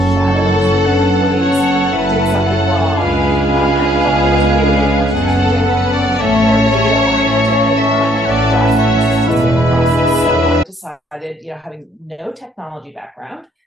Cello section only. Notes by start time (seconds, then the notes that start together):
Already playing: F#2
0.87 F#2
1.93 F#2
3.00 C#2
4.07 C#2
5.12 F#2
6.18 A2
7.24 A2
8.27 A2
9.28 E2
10.29 E2